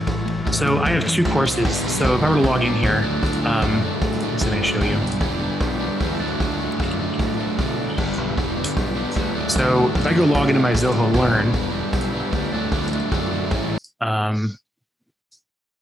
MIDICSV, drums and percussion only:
0, 0, Header, 1, 2, 480
1, 0, Start_track
1, 0, Tempo, 395517
1, 85, Time_signature, 4, 2, 24, 8
1, 16723, End_track
2, 0, Start_track
2, 0, Title_t, "Drums"
2, 88, Note_on_c, 9, 36, 112
2, 88, Note_on_c, 9, 38, 105
2, 88, Note_on_c, 9, 51, 92
2, 209, Note_off_c, 9, 36, 0
2, 210, Note_off_c, 9, 38, 0
2, 210, Note_off_c, 9, 51, 0
2, 337, Note_on_c, 9, 51, 69
2, 458, Note_off_c, 9, 51, 0
2, 567, Note_on_c, 9, 36, 117
2, 571, Note_on_c, 9, 38, 120
2, 571, Note_on_c, 9, 51, 87
2, 689, Note_off_c, 9, 36, 0
2, 693, Note_off_c, 9, 38, 0
2, 693, Note_off_c, 9, 51, 0
2, 817, Note_on_c, 9, 51, 69
2, 938, Note_off_c, 9, 51, 0
2, 1045, Note_on_c, 9, 36, 111
2, 1046, Note_on_c, 9, 38, 113
2, 1046, Note_on_c, 9, 51, 91
2, 1167, Note_off_c, 9, 36, 0
2, 1167, Note_off_c, 9, 38, 0
2, 1167, Note_off_c, 9, 51, 0
2, 1284, Note_on_c, 9, 51, 65
2, 1406, Note_off_c, 9, 51, 0
2, 1519, Note_on_c, 9, 38, 119
2, 1519, Note_on_c, 9, 51, 95
2, 1521, Note_on_c, 9, 36, 108
2, 1640, Note_off_c, 9, 38, 0
2, 1640, Note_off_c, 9, 51, 0
2, 1643, Note_off_c, 9, 36, 0
2, 1766, Note_on_c, 9, 51, 68
2, 1887, Note_off_c, 9, 51, 0
2, 2003, Note_on_c, 9, 36, 109
2, 2003, Note_on_c, 9, 38, 121
2, 2003, Note_on_c, 9, 49, 121
2, 2124, Note_off_c, 9, 36, 0
2, 2124, Note_off_c, 9, 38, 0
2, 2124, Note_off_c, 9, 49, 0
2, 2483, Note_on_c, 9, 36, 117
2, 2483, Note_on_c, 9, 38, 118
2, 2483, Note_on_c, 9, 46, 71
2, 2604, Note_off_c, 9, 38, 0
2, 2604, Note_off_c, 9, 46, 0
2, 2605, Note_off_c, 9, 36, 0
2, 2961, Note_on_c, 9, 36, 116
2, 2961, Note_on_c, 9, 38, 113
2, 2961, Note_on_c, 9, 46, 67
2, 3083, Note_off_c, 9, 36, 0
2, 3083, Note_off_c, 9, 38, 0
2, 3083, Note_off_c, 9, 46, 0
2, 3439, Note_on_c, 9, 36, 117
2, 3440, Note_on_c, 9, 38, 111
2, 3440, Note_on_c, 9, 46, 67
2, 3561, Note_off_c, 9, 36, 0
2, 3561, Note_off_c, 9, 38, 0
2, 3561, Note_off_c, 9, 46, 0
2, 3917, Note_on_c, 9, 38, 114
2, 3917, Note_on_c, 9, 46, 62
2, 3918, Note_on_c, 9, 36, 116
2, 4039, Note_off_c, 9, 38, 0
2, 4039, Note_off_c, 9, 46, 0
2, 4040, Note_off_c, 9, 36, 0
2, 4397, Note_on_c, 9, 36, 118
2, 4398, Note_on_c, 9, 38, 114
2, 4398, Note_on_c, 9, 46, 62
2, 4518, Note_off_c, 9, 36, 0
2, 4519, Note_off_c, 9, 38, 0
2, 4519, Note_off_c, 9, 46, 0
2, 4875, Note_on_c, 9, 38, 121
2, 4875, Note_on_c, 9, 46, 67
2, 4876, Note_on_c, 9, 36, 118
2, 4996, Note_off_c, 9, 38, 0
2, 4996, Note_off_c, 9, 46, 0
2, 4997, Note_off_c, 9, 36, 0
2, 5357, Note_on_c, 9, 38, 115
2, 5357, Note_on_c, 9, 46, 65
2, 5358, Note_on_c, 9, 36, 107
2, 5478, Note_off_c, 9, 38, 0
2, 5478, Note_off_c, 9, 46, 0
2, 5480, Note_off_c, 9, 36, 0
2, 5839, Note_on_c, 9, 36, 119
2, 5843, Note_on_c, 9, 38, 111
2, 5843, Note_on_c, 9, 46, 64
2, 5961, Note_off_c, 9, 36, 0
2, 5964, Note_off_c, 9, 38, 0
2, 5964, Note_off_c, 9, 46, 0
2, 6321, Note_on_c, 9, 38, 115
2, 6321, Note_on_c, 9, 46, 69
2, 6322, Note_on_c, 9, 36, 116
2, 6443, Note_off_c, 9, 36, 0
2, 6443, Note_off_c, 9, 38, 0
2, 6443, Note_off_c, 9, 46, 0
2, 6803, Note_on_c, 9, 38, 120
2, 6803, Note_on_c, 9, 46, 74
2, 6805, Note_on_c, 9, 36, 120
2, 6924, Note_off_c, 9, 38, 0
2, 6924, Note_off_c, 9, 46, 0
2, 6926, Note_off_c, 9, 36, 0
2, 7289, Note_on_c, 9, 36, 112
2, 7290, Note_on_c, 9, 38, 121
2, 7290, Note_on_c, 9, 46, 67
2, 7410, Note_off_c, 9, 36, 0
2, 7411, Note_off_c, 9, 38, 0
2, 7411, Note_off_c, 9, 46, 0
2, 7771, Note_on_c, 9, 36, 111
2, 7771, Note_on_c, 9, 38, 117
2, 7771, Note_on_c, 9, 46, 66
2, 7892, Note_off_c, 9, 36, 0
2, 7892, Note_off_c, 9, 38, 0
2, 7892, Note_off_c, 9, 46, 0
2, 8250, Note_on_c, 9, 36, 122
2, 8252, Note_on_c, 9, 38, 117
2, 8252, Note_on_c, 9, 46, 60
2, 8372, Note_off_c, 9, 36, 0
2, 8373, Note_off_c, 9, 38, 0
2, 8373, Note_off_c, 9, 46, 0
2, 8731, Note_on_c, 9, 36, 121
2, 8733, Note_on_c, 9, 38, 122
2, 8733, Note_on_c, 9, 46, 61
2, 8852, Note_off_c, 9, 36, 0
2, 8854, Note_off_c, 9, 38, 0
2, 8854, Note_off_c, 9, 46, 0
2, 9208, Note_on_c, 9, 36, 114
2, 9208, Note_on_c, 9, 38, 110
2, 9208, Note_on_c, 9, 46, 66
2, 9329, Note_off_c, 9, 38, 0
2, 9329, Note_off_c, 9, 46, 0
2, 9330, Note_off_c, 9, 36, 0
2, 9685, Note_on_c, 9, 36, 108
2, 9686, Note_on_c, 9, 38, 106
2, 9686, Note_on_c, 9, 57, 104
2, 9806, Note_off_c, 9, 36, 0
2, 9808, Note_off_c, 9, 38, 0
2, 9808, Note_off_c, 9, 57, 0
2, 10164, Note_on_c, 9, 36, 114
2, 10168, Note_on_c, 9, 38, 120
2, 10168, Note_on_c, 9, 46, 64
2, 10285, Note_off_c, 9, 36, 0
2, 10289, Note_off_c, 9, 38, 0
2, 10289, Note_off_c, 9, 46, 0
2, 10640, Note_on_c, 9, 38, 116
2, 10640, Note_on_c, 9, 46, 67
2, 10641, Note_on_c, 9, 36, 127
2, 10761, Note_off_c, 9, 38, 0
2, 10761, Note_off_c, 9, 46, 0
2, 10763, Note_off_c, 9, 36, 0
2, 11121, Note_on_c, 9, 36, 113
2, 11123, Note_on_c, 9, 38, 112
2, 11123, Note_on_c, 9, 46, 67
2, 11242, Note_off_c, 9, 36, 0
2, 11244, Note_off_c, 9, 38, 0
2, 11244, Note_off_c, 9, 46, 0
2, 11600, Note_on_c, 9, 36, 112
2, 11600, Note_on_c, 9, 38, 118
2, 11600, Note_on_c, 9, 46, 69
2, 11721, Note_off_c, 9, 36, 0
2, 11721, Note_off_c, 9, 38, 0
2, 11721, Note_off_c, 9, 46, 0
2, 12079, Note_on_c, 9, 38, 121
2, 12079, Note_on_c, 9, 46, 71
2, 12081, Note_on_c, 9, 36, 120
2, 12200, Note_off_c, 9, 38, 0
2, 12200, Note_off_c, 9, 46, 0
2, 12202, Note_off_c, 9, 36, 0
2, 12559, Note_on_c, 9, 38, 116
2, 12559, Note_on_c, 9, 46, 62
2, 12561, Note_on_c, 9, 36, 120
2, 12680, Note_off_c, 9, 38, 0
2, 12680, Note_off_c, 9, 46, 0
2, 12682, Note_off_c, 9, 36, 0
2, 13042, Note_on_c, 9, 36, 120
2, 13044, Note_on_c, 9, 38, 118
2, 13044, Note_on_c, 9, 46, 62
2, 13163, Note_off_c, 9, 36, 0
2, 13165, Note_off_c, 9, 38, 0
2, 13165, Note_off_c, 9, 46, 0
2, 13522, Note_on_c, 9, 38, 116
2, 13522, Note_on_c, 9, 46, 63
2, 13523, Note_on_c, 9, 36, 118
2, 13643, Note_off_c, 9, 38, 0
2, 13643, Note_off_c, 9, 46, 0
2, 13645, Note_off_c, 9, 36, 0
2, 14003, Note_on_c, 9, 36, 113
2, 14005, Note_on_c, 9, 38, 118
2, 14005, Note_on_c, 9, 46, 63
2, 14124, Note_off_c, 9, 36, 0
2, 14127, Note_off_c, 9, 38, 0
2, 14127, Note_off_c, 9, 46, 0
2, 14479, Note_on_c, 9, 38, 116
2, 14479, Note_on_c, 9, 46, 67
2, 14481, Note_on_c, 9, 36, 121
2, 14600, Note_off_c, 9, 38, 0
2, 14600, Note_off_c, 9, 46, 0
2, 14603, Note_off_c, 9, 36, 0
2, 14962, Note_on_c, 9, 36, 113
2, 14962, Note_on_c, 9, 38, 109
2, 14962, Note_on_c, 9, 46, 66
2, 15083, Note_off_c, 9, 36, 0
2, 15084, Note_off_c, 9, 38, 0
2, 15084, Note_off_c, 9, 46, 0
2, 15435, Note_on_c, 9, 38, 112
2, 15435, Note_on_c, 9, 46, 66
2, 15438, Note_on_c, 9, 36, 112
2, 15557, Note_off_c, 9, 38, 0
2, 15557, Note_off_c, 9, 46, 0
2, 15559, Note_off_c, 9, 36, 0
2, 15921, Note_on_c, 9, 36, 112
2, 15923, Note_on_c, 9, 38, 115
2, 15923, Note_on_c, 9, 46, 69
2, 16042, Note_off_c, 9, 36, 0
2, 16044, Note_off_c, 9, 38, 0
2, 16044, Note_off_c, 9, 46, 0
2, 16398, Note_on_c, 9, 38, 120
2, 16398, Note_on_c, 9, 46, 68
2, 16402, Note_on_c, 9, 36, 124
2, 16519, Note_off_c, 9, 38, 0
2, 16519, Note_off_c, 9, 46, 0
2, 16523, Note_off_c, 9, 36, 0
2, 16723, End_track
0, 0, End_of_file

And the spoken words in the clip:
So I have two courses. So if I were to log in here, um, let me see if I can show you. So if I go log into my Zoho Learn, um,